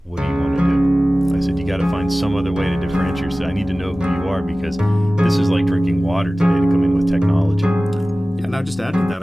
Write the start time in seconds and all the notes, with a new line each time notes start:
0.17 C#2
0.58 F3 C#4 G#4
1.80 F3 C#4 G#4
2.56 C#2
2.93 F#3 C4 G#4
4.00 F#3 C4 G#4
4.79 G#2
5.18 F3 C#4 G#4
6.40 F3 C#4 G#4
7.22 G#2
7.62 F#3 C4 G#4
8.93 F#3 C4 G#4